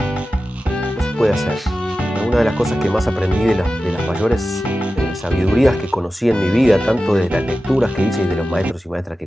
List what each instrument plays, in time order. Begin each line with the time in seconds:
Already playing: fingered electric bass G1, viola B4
0.00 clean electric guitar B3 D4 G4, bombo rim, high timbale, short guiro
0.16 bombo rim, high timbale, short guiro
0.33 fingered electric bass B1, bombo low, bombo rim, high conga, high timbale, long guiro
0.65 fingered electric bass C2, clean electric guitar B3 D4 G4, viola G4, bombo low, bombo rim, high conga, low conga, high timbale, short guiro
0.83 bombo rim, high timbale, short guiro
0.99 fingered electric bass D2, viola B4, bombo low, bombo rim, high conga, high timbale, long guiro
1.16 viola A4
1.32 clean electric guitar A3 D4 F#4, viola B4, bombo rim, high conga, high timbale, short guiro
1.49 viola A4, bombo rim, high timbale, short guiro
1.66 fingered electric bass F#2, viola F#4, bombo low, bombo rim, high conga, high timbale, long guiro
1.99 fingered electric bass F#2, clean electric guitar A3 D4 F#4, viola D4, bombo rim, high conga, high timbale, low timbale, short guiro
2.15 bombo rim, high timbale, short guiro
2.32 fingered electric bass D2, viola D4, bombo low, bombo rim, high conga, high timbale, long guiro
2.50 low conga
2.65 clean electric guitar A3 D4 F#4, viola F#4, bombo rim, high conga, high timbale, short guiro
2.82 bombo rim, high timbale, short guiro
2.98 fingered electric bass F#2, bombo low, bombo rim, high conga, high timbale, long guiro
3.31 fingered electric bass B1, clean electric guitar A3 D4 F#4, viola A4, bombo low, bombo rim, high conga, low conga, high timbale, low timbale, short guiro
3.48 bombo rim, high timbale, short guiro
3.65 fingered electric bass E2, viola B4, bombo low, bombo rim, high conga, high timbale, long guiro
3.82 viola A4
3.98 clean electric guitar B3 E4 G4, viola B4, bombo rim, high conga, high timbale, short guiro
4.15 viola G4, bombo rim, high timbale, short guiro
4.31 fingered electric bass G2, bombo low, bombo rim, high conga, high timbale, long guiro
4.64 fingered electric bass G2, clean electric guitar B3 E4 G4, bombo rim, high conga, high timbale, low timbale, short guiro
4.81 bombo rim, high timbale, short guiro
4.97 fingered electric bass E2, clean electric guitar B3 E4 G4, viola G4, bombo low, high conga, high timbale, long guiro
5.30 fingered electric bass E2, clean electric guitar B3 E4 G4, viola G4, bombo low, high conga, high timbale
5.47 fingered electric bass E2, clean electric guitar B3 E4 G4, viola G4, bombo low, high conga, high timbale, long guiro
5.63 fingered electric bass E2, clean electric guitar B3 E4 G4, viola G4, bombo low, high conga, high timbale, long guiro
6.31 fingered electric bass E2, viola B4, high conga, high timbale, long guiro
6.64 fingered electric bass B1, clean electric guitar B3 E4 G4, viola B4, high conga, high timbale, short guiro
6.81 high timbale, short guiro
6.97 fingered electric bass G2, viola A4, high conga, high timbale, long guiro
7.14 viola G4
7.30 fingered electric bass B1, clean electric guitar B3 E4 G4, viola E4, high conga, high timbale, short guiro
7.48 viola G4, high timbale, short guiro
7.64 fingered electric bass C2, viola F#4, high conga, high timbale, long guiro
7.82 viola G4
7.97 fingered electric bass G2, clean electric guitar C4 E4 G4, high conga, high timbale, short guiro
8.14 high timbale, short guiro
8.30 fingered electric bass E2, high conga, high timbale, long guiro
8.64 fingered electric bass G2, clean electric guitar C4 E4 G4, high conga, high timbale, low timbale, short guiro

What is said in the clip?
No se puede hacer. Una de las cosas que más aprendí de las, mayores eh, sabidurías que conocí en mi vida, tanto de las lecturas que hice y de los maestros y maestras que